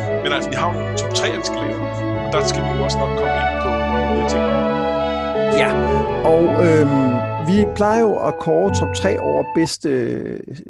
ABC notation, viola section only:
X:1
M:3/4
L:1/16
Q:1/4=169
K:A
V:1 name="Viola section"
G2 F E D2 E F3 G B | F2 E F E2 D E C2 E2 | A2 G F E2 F G A4 | f4 d4 B2 A2 |
B2 c2 B4 z4 | A2 G2 F2 G A G F E2 | D4 C4 z4 | [K:E] z4 E4 E4 |
z4 D4 D4 |]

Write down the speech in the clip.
Men altså, vi har jo nogle top 3, vi skal lave. Og der skal vi jo også nok komme ind på nogle af de her ting. Ja, og øhm, vi plejer jo at kåre top 3 over bedste,